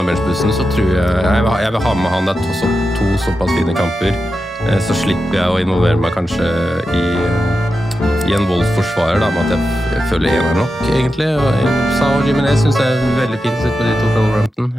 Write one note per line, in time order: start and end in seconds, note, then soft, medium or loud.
0.00 0.92 A4 medium
0.00 0.93 C#5 medium
0.11 0.35 C#2 soft
0.11 0.36 C#2 soft
0.11 0.35 C#3 soft
0.11 0.35 E3 soft
0.11 0.35 A3 soft
0.11 0.35 C#4 soft
0.11 0.35 A4 soft
0.38 1.19 C#2 medium
0.38 1.19 C#3 medium
0.38 1.18 E3 medium
0.38 1.18 A3 medium
0.38 1.19 C#4 medium
0.42 1.20 A4 medium
1.23 1.46 C#2 medium
1.23 1.46 C#3 medium
1.23 1.46 E3 medium
1.23 1.46 A3 medium
1.23 1.46 C#4 medium
1.23 1.46 A4 medium
1.52 1.65 D5 medium
1.52 1.65 F5 medium
1.78 2.02 C#2 soft
1.78 2.02 C#3 soft
1.78 2.02 E3 soft
1.78 2.02 A3 soft
1.78 2.02 C#4 soft
1.78 2.02 A4 soft
1.78 2.31 E5 medium
1.78 2.31 G5 medium
2.35 2.58 E2 soft
2.35 2.58 E2 medium
2.35 2.58 E3 soft
2.35 2.58 G3 soft
2.35 2.58 A#3 soft
2.35 2.58 G4 soft
2.35 3.15 E5 medium
2.35 3.16 A5 medium
2.61 3.42 A#1 medium
2.61 3.43 A#1 medium
2.61 3.43 A#2 medium
2.61 3.42 E3 medium
2.61 3.42 G3 medium
2.61 3.43 A#3 medium
2.65 3.44 G4 medium
3.21 3.33 G5 medium
3.21 3.34 A#5 medium
3.46 3.70 E2 medium
3.46 3.70 E3 medium
3.46 3.70 G3 medium
3.46 3.70 A#3 soft
3.46 3.70 G4 medium
3.46 3.60 A#5 medium
3.46 3.60 C#6 medium
3.75 4.27 D5 medium
3.75 4.33 F5 medium
4.02 4.26 A#1 medium
4.02 4.27 A#1 soft
4.02 4.27 A#2 soft
4.02 4.27 E3 soft
4.02 4.27 G3 soft
4.02 4.27 A#3 soft
4.02 4.27 G4 soft
4.32 5.40 C#5 soft
4.32 5.41 E5 medium
4.59 4.83 A1 soft
4.59 4.83 A2 soft
4.59 4.83 E3 soft
4.59 4.83 A3 soft
4.59 4.83 C#4 soft
4.59 4.84 A4 soft
4.86 5.68 E1 medium
4.86 5.68 E2 medium
4.86 5.67 E3 medium
4.86 5.68 A3 soft
4.86 5.69 C#4 medium
4.86 5.69 A4 medium
5.72 5.96 A1 medium
5.72 5.96 A2 medium
5.72 5.96 E3 medium
5.72 5.96 A3 soft
5.72 5.96 C#4 soft
5.72 5.96 A4 medium
6.02 6.14 A4 soft
6.02 6.15 C#5 medium
6.29 6.53 E1 soft
6.29 6.54 E1 soft
6.29 6.53 E2 soft
6.29 6.53 E3 soft
6.29 6.53 A3 soft
6.29 6.54 C#4 soft
6.29 6.53 A4 soft
6.29 6.83 C#5 medium
6.29 6.89 E5 medium
6.86 7.10 D2 soft
6.86 7.10 D3 soft
6.86 7.10 F3 soft
6.86 7.10 A3 soft
6.86 7.10 D4 soft
6.86 7.10 F4 soft
6.86 7.10 A4 soft
6.86 7.68 D5 medium
6.86 7.68 F5 medium
7.13 7.95 A1 medium
7.13 7.95 A2 medium
7.13 7.94 F3 medium
7.13 7.95 A3 soft
7.13 7.95 A3 medium
7.13 7.95 D4 medium
7.13 7.96 D4 medium
7.13 7.96 F4 medium
7.17 7.96 A4 medium
7.72 7.98 E5 soft
7.72 7.99 G5 medium
7.99 8.24 D2 medium
7.99 8.24 D3 medium
7.99 8.23 F3 medium
7.99 8.23 A3 medium
7.99 8.24 A3 medium
7.99 8.23 D4 medium
7.99 8.24 D4 medium
7.99 8.23 F4 medium
7.99 8.24 A4 medium
7.99 8.27 F5 medium
8.03 8.28 A5 medium
8.30 8.55 C#5 medium
8.30 8.59 E5 medium
8.56 8.80 A1 soft
8.56 8.80 A2 soft
8.56 8.80 F3 soft
8.56 8.80 A3 soft
8.56 8.80 D4 soft
8.56 8.80 F4 soft
8.56 8.80 A4 soft
8.56 9.10 D5 medium
8.61 9.11 F5 medium
9.12 9.36 E2 soft
9.12 9.37 E2 soft
9.12 9.37 E3 soft
9.12 9.37 G3 soft
9.12 9.36 A#3 soft
9.12 9.37 A#3 soft
9.12 9.37 E4 soft
9.12 9.37 G4 soft
9.12 9.94 E5 medium
9.12 10.01 G5 medium
9.39 10.21 A#1 medium
9.39 10.21 A#2 medium
9.39 10.20 E3 medium
9.39 10.21 G3 soft
9.39 10.21 A#3 medium
9.39 10.21 E4 medium
9.39 10.21 G4 medium
9.43 10.22 G4 medium
9.99 10.11 F5 medium
9.99 10.12 A5 medium
10.25 10.49 E2 medium
10.25 10.49 E3 medium
10.25 10.49 G3 medium
10.25 10.48 A#3 medium
10.25 10.49 A#3 soft
10.25 10.49 E4 medium
10.25 10.49 G4 medium
10.25 10.52 G5 medium
10.25 10.52 A#5 medium
10.54 11.05 A#4 medium
10.54 11.06 D5 medium
10.80 11.04 A#1 soft
10.80 11.04 A#2 soft
10.80 11.04 E3 soft
10.80 11.04 G3 soft
10.80 11.04 A#3 soft
10.80 11.04 E4 soft
10.80 11.04 G4 soft
11.36 11.60 A1 soft
11.36 11.60 A2 soft
11.36 11.60 E3 soft
11.36 11.60 A3 soft
11.36 11.60 C#4 soft
11.36 11.60 G4 soft
11.36 11.60 G4 medium
11.36 11.63 C#5 medium
11.36 11.63 E5 medium
11.61 12.42 E1 medium
11.61 12.42 E2 medium
11.61 12.43 C#3 medium
11.61 12.41 E3 medium
11.61 12.42 A3 medium
11.61 12.43 A3 medium
11.61 12.43 G4 medium
11.61 12.16 D5 medium
11.61 12.21 F5 medium
12.20 12.33 C#5 medium
12.20 12.32 E5 medium
12.33 12.39 D5 medium
12.33 12.40 F5 medium
12.46 12.70 A1 medium
12.46 12.70 A2 medium
12.46 12.70 E3 medium
12.46 12.70 A3 medium
12.46 12.70 C#4 medium
12.46 12.70 G4 medium
12.46 12.59 E5 medium
12.46 12.59 G5 medium
12.75 13.26 C#5 medium
12.75 13.26 E5 medium
13.01 13.25 E1 medium
13.01 13.25 E1 soft
13.01 13.25 E2 soft
13.01 13.25 E3 soft
13.01 13.25 A3 soft
13.01 13.25 C#4 soft
13.01 13.25 G4 soft
13.30 13.43 A4 soft
13.30 13.44 C#5 medium
13.45 14.46 A4 medium
13.45 14.46 D5 medium
13.57 13.81 D2 soft
13.57 13.82 D2 soft
13.57 13.82 D3 soft
13.57 13.81 F3 soft
13.57 13.81 A3 soft
13.57 13.82 A3 soft
13.57 13.81 D4 soft
13.57 13.82 D4 soft
13.57 13.82 F4 soft
13.57 13.82 A4 soft
13.83 14.46 A1 medium
13.83 14.46 A2 medium
13.83 14.46 F3 medium
13.83 14.46 A3 medium
13.83 14.46 D4 medium
13.83 14.46 F4 medium
13.88 14.46 A4 medium